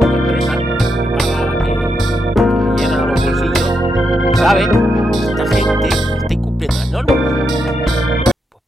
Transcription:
0.00 0.76 C2 loud
0.00 1.15 C3 medium
0.00 2.33 D#3 soft
0.00 2.34 F3 soft
0.00 2.32 A#3 soft
0.00 2.33 A#3 soft
0.00 2.33 D#4 soft
0.00 2.33 F4 soft
0.00 0.55 C5 medium
0.00 2.33 D5 soft
0.00 2.34 D5 medium
0.00 cajon bass medium
0.41 tambourine soft
0.56 0.60 C5 medium
0.60 0.80 A#4 medium
0.80 1.16 A#1 medium
0.80 1.55 G4 medium
0.80 cajon bass medium
0.80 tambourine soft
1.19 1.56 F1 medium
1.19 cajon slap medium
1.19 tambourine medium
1.58 1.95 F#1 medium
1.58 cajon slap soft
1.99 2.35 G1 medium
1.99 tambourine medium
2.36 3.12 G#1 loud
2.36 3.52 A#2 medium
2.36 4.36 F3 soft
2.36 4.69 G#3 medium
2.36 2.44 A#3 soft
2.36 4.37 A#3 soft
2.36 4.36 C4 soft
2.36 4.70 F4 medium
2.36 4.70 A#4 medium
2.36 cajon bass medium
2.44 4.72 C4 medium
2.76 2.95 D#4 medium
2.76 cajon slap soft
2.76 tambourine medium
2.99 3.18 G4 medium
3.16 3.52 G1 medium
3.16 cajon bass medium
3.16 tambourine medium
3.21 3.52 G#4 medium
3.52 3.91 F1 medium
3.52 3.57 A4 medium
3.52 cajon slap loud
3.52 tambourine medium
3.60 3.98 A#4 medium
3.94 4.31 G#1 medium
3.94 cajon slap soft
3.96 4.16 C5 medium
3.96 cajon slap soft
4.20 4.37 C5 medium
4.34 4.70 A1 medium
4.34 4.71 F3 soft
4.34 4.71 C4 medium
4.34 cajon bass medium
4.34 tambourine medium
4.38 4.72 A#3 soft
4.38 4.76 D#5 loud
4.71 5.48 A#1 loud
4.71 5.87 A#2 medium
4.71 7.04 G#3 medium
4.71 7.04 D#4 medium
4.71 7.05 F4 soft
4.71 7.06 A#4 medium
4.71 cajon bass medium
4.75 5.91 D#3 medium
4.75 5.90 G#3 soft
4.75 5.91 C4 medium
4.75 5.26 G#4 medium
5.13 tambourine medium
5.28 5.33 C5 medium
5.34 5.53 A#4 medium
5.51 5.88 G#1 medium
5.51 6.27 C5 loud
5.51 cajon bass medium
5.51 tambourine medium
5.90 6.27 F1 medium
5.90 6.27 D#3 soft
5.90 6.27 G#3 soft
5.90 6.27 C4 medium
5.90 cajon slap medium
5.90 tambourine medium
6.30 6.66 A#1 medium
6.30 cajon slap soft
6.69 7.05 B1 medium
6.69 tambourine medium
7.08 7.83 C2 loud
7.08 8.23 C3 medium
7.08 8.22 D#3 soft
7.08 8.26 A#3 medium
7.08 8.22 A#3 soft
7.08 8.25 D4 medium
7.08 8.27 D#4 medium
7.08 7.49 G4 medium
7.08 8.27 C5 medium
7.08 8.22 D5 medium
7.08 cajon bass medium
7.08 cajon slap medium
7.30 cajon slap soft
7.47 7.63 A#4 medium
7.47 tambourine medium
7.64 7.86 A#4 medium
7.64 cajon slap medium
7.85 8.23 A#1 medium
7.85 8.27 C5 medium
7.85 cajon slap medium
7.85 tambourine medium
8.26 8.31 C#2 loud
8.26 8.31 C#3 medium
8.26 8.31 F3 medium
8.26 8.31 B3 medium
8.26 8.31 B3 soft
8.26 8.31 D4 medium
8.26 8.31 F4 medium
8.26 8.31 C#5 medium
8.26 cajon bass medium
8.26 cajon slap soft
8.26 tambourine medium

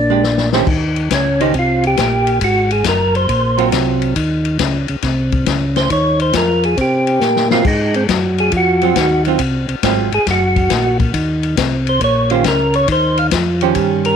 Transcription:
0.00 0.63 A#1 medium
0.00 0.49 D4 medium
0.10 0.22 G#3 medium
0.10 0.22 D4 medium
0.10 0.23 G4 medium
0.23 snare soft
0.38 snare medium
0.53 0.66 D#3 medium
0.53 0.66 C#4 medium
0.53 0.66 G4 medium
0.53 0.66 C5 medium
0.53 snare medium
0.67 1.09 D#2 medium
0.67 kick medium
0.67 crash medium
0.96 ride soft
1.11 1.53 C#2 medium
1.11 1.41 C#4 medium
1.11 kick soft
1.11 snare medium
1.11 hi-hat pedal medium
1.11 ride medium
1.40 1.53 D#3 medium
1.40 1.53 C#4 medium
1.40 1.54 D#4 medium
1.40 1.53 G4 medium
1.40 1.53 C5 medium
1.40 ride soft
1.54 1.96 C2 medium
1.54 kick soft
1.54 ride soft
1.59 1.85 F4 medium
1.83 2.39 G4 medium
1.83 ride soft
1.97 2.40 A#1 medium
1.97 kick soft
1.97 snare medium
1.97 hi-hat pedal medium
1.97 ride medium
2.27 ride soft
2.41 2.83 G#1 medium
2.41 2.71 F#4 medium
2.41 kick soft
2.41 ride medium
2.71 2.85 G#4 medium
2.71 ride soft
2.84 3.27 F#1 medium
2.84 kick soft
2.84 snare medium
2.84 hi-hat pedal medium
2.84 ride medium
2.88 3.15 A#4 medium
3.15 3.69 C5 medium
3.15 ride soft
3.29 3.71 A#1 medium
3.29 kick soft
3.29 ride medium
3.58 4.13 F#3 medium
3.58 4.13 C4 medium
3.58 4.13 F4 medium
3.58 ride soft
3.72 4.14 C2 medium
3.72 kick soft
3.72 snare medium
3.72 hi-hat pedal medium
3.72 ride medium
4.02 ride soft
4.16 4.58 D#2 medium
4.16 kick soft
4.16 ride medium
4.45 ride soft
4.59 4.87 C#2 medium
4.59 kick soft
4.59 snare medium
4.59 hi-hat pedal medium
4.59 ride medium
4.88 4.96 C#2 soft
4.88 ride soft
5.02 5.45 C2 medium
5.02 kick soft
5.02 snare soft
5.02 ride medium
5.32 kick medium
5.32 ride soft
5.46 5.89 C#2 medium
5.46 kick soft
5.46 snare medium
5.46 hi-hat pedal soft
5.46 ride medium
5.76 5.90 C5 medium
5.76 snare medium
5.76 ride soft
5.90 6.33 D#2 medium
5.90 6.20 C#5 medium
5.90 kick soft
5.90 ride medium
6.20 6.34 C5 medium
6.20 ride soft
6.33 6.76 F2 medium
6.33 kick soft
6.33 snare medium
6.33 hi-hat pedal medium
6.33 ride medium
6.37 6.64 A#4 medium
6.63 6.78 G#4 medium
6.63 ride soft
6.77 7.20 C3 medium
6.77 7.48 G4 medium
6.77 kick soft
6.77 ride medium
7.07 ride soft
7.21 7.63 A#2 medium
7.21 snare soft
7.21 hi-hat pedal medium
7.36 snare medium
7.51 7.64 F#3 medium
7.51 7.64 C4 medium
7.51 7.65 F4 medium
7.51 7.64 F4 medium
7.51 snare medium
7.65 8.07 G#2 medium
7.65 7.95 D#4 medium
7.65 kick medium
7.65 crash medium
7.94 8.04 C4 medium
7.94 ride soft
8.09 8.51 F#2 medium
8.09 kick soft
8.09 snare medium
8.09 hi-hat pedal medium
8.09 ride medium
8.38 8.53 G#4 medium
8.38 ride soft
8.52 8.94 F2 medium
8.52 kick soft
8.52 ride medium
8.57 9.23 F#4 medium
8.81 8.94 F#3 medium
8.81 8.95 C4 medium
8.81 8.95 F4 medium
8.81 ride soft
8.96 9.38 D#2 medium
8.96 kick soft
8.96 snare medium
8.96 hi-hat pedal medium
8.96 ride medium
9.25 9.38 F#3 medium
9.25 9.39 C4 medium
9.25 9.39 F4 medium
9.25 ride soft
9.39 9.67 C2 medium
9.39 kick soft
9.39 ride medium
9.69 9.76 C2 soft
9.69 ride soft
9.83 10.10 G#1 medium
9.83 10.10 F#3 medium
9.83 10.10 C4 medium
9.83 10.10 F4 medium
9.83 kick soft
9.83 snare medium
9.83 hi-hat pedal soft
9.83 ride medium
10.12 10.19 G#1 soft
10.12 10.27 G#4 loud
10.12 ride soft
10.27 10.69 F#1 medium
10.27 10.98 F#4 medium
10.27 kick soft
10.27 snare soft
10.27 ride medium
10.56 kick medium
10.56 ride soft
10.70 11.12 A#1 medium
10.70 kick soft
10.70 snare medium
10.70 hi-hat pedal medium
10.70 ride medium
11.00 kick medium
11.00 ride soft
11.14 11.56 D#2 medium
11.14 kick soft
11.14 ride medium
11.43 ride soft
11.57 12.00 C2 medium
11.57 kick soft
11.57 snare medium
11.57 hi-hat pedal medium
11.57 ride medium
11.87 12.02 C5 medium
11.87 ride soft
12.01 12.43 A#1 medium
12.01 12.31 C#5 loud
12.01 kick soft
12.01 ride medium
12.30 12.43 D#3 medium
12.30 12.43 C#4 medium
12.30 12.44 F4 medium
12.30 12.44 G4 medium
12.30 12.44 C5 medium
12.30 ride soft
12.44 12.87 C#2 medium
12.44 12.75 A#4 medium
12.44 kick soft
12.44 snare medium
12.44 hi-hat pedal medium
12.44 ride medium
12.74 12.88 C#5 loud
12.74 ride soft
12.88 13.30 D#2 medium
12.88 kick soft
12.88 ride medium
12.92 13.19 C5 medium
13.17 13.27 F5 medium
13.17 ride soft
13.31 13.74 F2 medium
13.31 kick soft
13.31 snare medium
13.31 hi-hat pedal medium
13.31 ride medium
13.61 14.16 D#3 medium
13.61 14.16 C#4 medium
13.61 14.16 G4 medium
13.61 14.16 C5 medium
13.61 ride soft
13.75 14.16 G2 medium
13.75 kick soft
13.75 ride medium
14.05 14.16 A#4 medium
14.05 ride medium

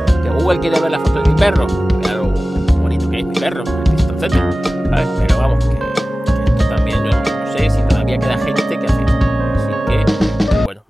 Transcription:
0.07 0.53 D#2 medium
0.07 5.25 C#3 medium
0.07 1.36 F#3 soft
0.07 5.25 F#3 medium
0.07 1.37 C#4 soft
0.07 1.37 F4 medium
0.07 0.28 C5 medium
0.07 2.66 F5 medium
0.07 kick loud
0.07 closed hi-hat medium
0.29 0.52 A#4 medium
0.39 closed hi-hat medium
0.51 0.73 G#4 medium
0.61 muted upright bass stroke soft
0.73 0.93 A#4 medium
0.73 cross-stick loud
0.73 closed hi-hat medium
0.94 1.04 G#4 medium
1.05 1.23 D#2 medium
1.05 kick medium
1.05 closed hi-hat medium
1.16 1.56 A#4 medium
1.25 1.37 D#3 loud
1.25 kick loud
1.37 1.67 D#2 medium
1.37 1.67 F#3 soft
1.37 1.67 C#4 soft
1.37 1.68 F4 medium
1.37 kick medium
1.37 closed hi-hat medium
1.56 kick medium
1.60 2.54 F#4 medium
1.69 1.88 F#2 medium
1.69 closed hi-hat medium
1.90 kick medium
2.03 muted upright bass stroke soft
2.03 cross-stick loud
2.03 closed hi-hat medium
2.23 2.35 F#1 medium
2.36 open hi-hat soft
2.56 2.67 D2 medium
2.68 3.13 D#2 medium
2.68 3.65 F#3 medium
2.68 3.65 C#4 soft
2.68 5.26 F4 medium
2.68 3.66 F4 medium
2.68 kick loud
2.68 closed hi-hat medium
3.00 closed hi-hat medium
3.22 muted upright bass stroke soft
3.34 cross-stick loud
3.34 closed hi-hat medium
3.65 3.84 D#2 medium
3.65 3.96 F#3 soft
3.65 3.96 C#4 soft
3.65 3.96 F4 medium
3.65 4.28 C#5 medium
3.65 closed hi-hat medium
3.85 4.02 D#3 medium
3.85 kick medium
3.85 closed hi-hat soft
3.98 4.35 D#2 medium
3.98 kick medium
3.98 closed hi-hat medium
4.29 4.93 D#5 loud
4.29 closed hi-hat medium
4.33 4.50 F2 medium
4.33 kick medium
4.51 closed hi-hat soft
4.64 muted upright bass stroke soft
4.64 cross-stick loud
4.64 closed hi-hat medium
4.85 4.96 F1 medium
4.96 5.11 A#4 medium
4.96 open hi-hat soft
5.16 5.29 A1 medium
5.16 closed hi-hat soft
5.29 5.74 A#1 loud
5.29 10.47 C#3 medium
5.29 10.47 G#3 medium
5.29 10.47 A#3 medium
5.29 5.83 C#5 medium
5.29 kick loud
5.29 closed hi-hat medium
5.61 closed hi-hat medium
5.81 6.27 C5 medium
5.81 muted upright bass stroke soft
5.95 cross-stick loud
5.95 closed hi-hat medium
6.26 6.45 A#1 medium
6.26 6.73 G#3 medium
6.26 6.73 C#4 medium
6.26 6.73 C5 medium
6.26 6.58 C#5 medium
6.26 kick medium
6.26 closed hi-hat medium
6.47 6.59 A#2 medium
6.47 kick medium
6.59 6.89 A#1 medium
6.59 6.90 D#5 loud
6.59 kick medium
6.59 closed hi-hat medium
6.78 kick medium
6.90 7.10 G#2 medium
6.90 7.01 C#5 loud
6.90 closed hi-hat medium
7.12 7.26 F5 loud
7.12 kick medium
7.12 closed hi-hat soft
7.25 7.40 D#5 medium
7.25 cross-stick loud
7.25 closed hi-hat medium
7.57 7.87 G#1 medium
7.57 closed hi-hat medium
7.77 closed hi-hat soft
7.90 8.35 A#1 loud
7.90 8.84 G#3 medium
7.90 8.84 C4 soft
7.90 8.85 C#4 medium
7.90 kick loud
7.90 closed hi-hat medium
8.22 8.42 C#5 medium
8.22 closed hi-hat medium
8.41 8.56 D5 medium
8.41 muted upright bass stroke soft
8.41 closed hi-hat soft
8.56 8.86 D#5 loud
8.56 cross-stick loud
8.56 closed hi-hat medium
8.87 9.05 A#1 medium
8.87 9.18 G#3 medium
8.87 9.18 C4 soft
8.87 9.18 C#4 medium
8.87 8.97 C#5 medium
8.87 kick medium
8.87 closed hi-hat medium
9.07 9.20 A#2 medium
9.07 9.21 D#5 medium
9.07 kick medium
9.07 closed hi-hat soft
9.21 9.50 A#1 medium
9.21 9.40 C#5 loud
9.21 kick medium
9.40 9.70 C5 medium
9.55 9.70 G#2 medium
9.73 9.85 C#5 medium
9.87 10.03 G#1 medium
9.87 10.17 A#4 medium
10.07 snare medium
10.20 10.47 A1 medium
10.20 snare loud
10.40 snare medium
10.47 10.66 F3 medium
10.47 10.66 A#3 medium
10.47 10.55 D5 medium
10.47 kick loud
10.47 crash medium
10.52 10.66 A#1 medium
10.52 10.66 G#3 medium
10.52 10.66 C#4 medium
10.52 10.66 G#4 medium
10.52 10.66 D#5 loud

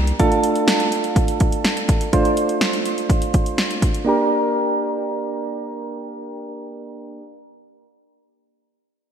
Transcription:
0.00 0.12 C2 medium
0.00 0.16 A#3 medium
0.00 0.16 D4 medium
0.00 0.16 G4 medium
0.00 0.16 A#4 medium
0.07 closed hi-hat medium
0.19 2.09 A3 medium
0.19 2.09 D4 medium
0.19 2.09 F4 medium
0.19 2.09 A4 medium
0.19 kick loud
0.19 closed hi-hat medium
0.32 closed hi-hat soft
0.44 closed hi-hat medium
0.56 closed hi-hat medium
0.68 snare loud
0.68 closed hi-hat medium
0.80 closed hi-hat soft
0.92 closed hi-hat medium
1.04 closed hi-hat soft
1.16 kick medium
1.16 closed hi-hat medium
1.28 closed hi-hat medium
1.40 kick medium
1.40 closed hi-hat medium
1.52 closed hi-hat soft
1.65 snare loud
1.65 closed hi-hat medium
1.77 closed hi-hat medium
1.89 kick medium
1.89 closed hi-hat medium
2.01 closed hi-hat medium
2.13 4.03 A3 medium
2.13 4.03 D4 medium
2.13 4.03 F4 medium
2.13 4.03 C5 medium
2.13 kick loud
2.13 closed hi-hat medium
2.25 closed hi-hat soft
2.37 closed hi-hat medium
2.49 closed hi-hat medium
2.61 snare loud
2.61 closed hi-hat medium
2.73 closed hi-hat soft
2.86 closed hi-hat medium
2.98 closed hi-hat soft
3.10 kick medium
3.10 closed hi-hat medium
3.22 closed hi-hat medium
3.34 kick medium
3.34 closed hi-hat medium
3.46 closed hi-hat soft
3.58 snare loud
3.58 closed hi-hat medium
3.71 closed hi-hat medium
3.82 kick medium
3.82 closed hi-hat medium
3.94 closed hi-hat medium
4.05 7.21 A#3 medium
4.05 7.22 D4 medium
4.05 7.24 G4 medium
4.09 7.25 A#4 medium

